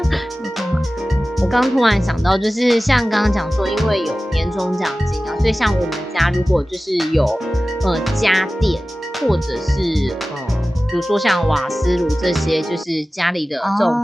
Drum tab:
SH |x-xxx-xxxxxxxxxx|x-xxx-xxxxxxx-xx|x-xxx-xxxxxxx-xx|x-xxx-xxxxxxx-xx|
CL |---x----x----x--|-x----x----x----|x----x----x----x|----x----x----x-|
CP |----x-------x---|----x-------x---|----x-------x---|----x-------x---|
BD |o-----o-o-o---o-|o-------o-o-----|o-----o-o-o---o-|o-------o-o-----|

SH |xxxxx-xxxxxxxxxx|x-xxx-xxxxxxx-xx|
CL |---x----x----x--|-x----x----x----|
CP |----x-------x---|----x-------x---|
BD |o-----o-o-o---o-|o-------o-o-----|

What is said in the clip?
偷偷买。哦我刚刚突然想到，就是像刚刚讲说，因为有年终奖金啊，所以像我们家如果就是有呃家电或者是呃，比如说像瓦斯炉这些，就是家里的这种哦。